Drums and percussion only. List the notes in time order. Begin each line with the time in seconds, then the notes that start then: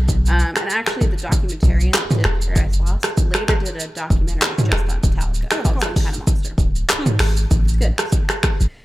0.09 kick, shaker
0.26 shaker
0.39 shaker
0.56 finger snap, cross-stick, shaker
0.70 shaker
0.86 finger snap, cross-stick, shaker
1.01 kick, shaker
1.18 shaker
1.32 kick, shaker
1.49 shaker
1.63 kick, shaker
1.80 shaker
1.93 finger snap, cross-stick, clap, shaker
2.11 mid tom, shaker
2.24 finger snap, cross-stick
2.42 shaker
2.56 kick, shaker
2.73 shaker
2.87 shaker
3.03 finger snap, cross-stick, shaker
3.17 kick, shaker
3.34 finger snap, cross-stick, shaker
3.48 finger snap, kick, cross-stick, shaker
3.66 shaker
3.80 shaker
3.97 shaker
4.10 kick, shaker
4.28 shaker
4.41 finger snap, cross-stick, clap, shaker
4.58 mid tom, shaker
4.72 finger snap, cross-stick
4.89 shaker
5.03 kick, shaker
5.21 shaker
5.34 shaker
5.51 finger snap, cross-stick, shaker
5.65 kick, shaker
5.82 finger snap, cross-stick, shaker
5.96 kick, open hi-hat, shaker
6.13 shaker
6.27 kick, shaker
6.44 shaker
6.58 kick, shaker
6.76 shaker
6.89 finger snap, cross-stick, clap, shaker
7.06 mid tom, shaker
7.19 finger snap, cross-stick, open hi-hat, shaker
7.37 shaker
7.51 kick, shaker
7.68 shaker
7.82 shaker
7.98 finger snap, cross-stick, shaker
8.12 kick, shaker
8.29 finger snap, cross-stick, shaker
8.43 finger snap, kick, cross-stick, shaker
8.61 shaker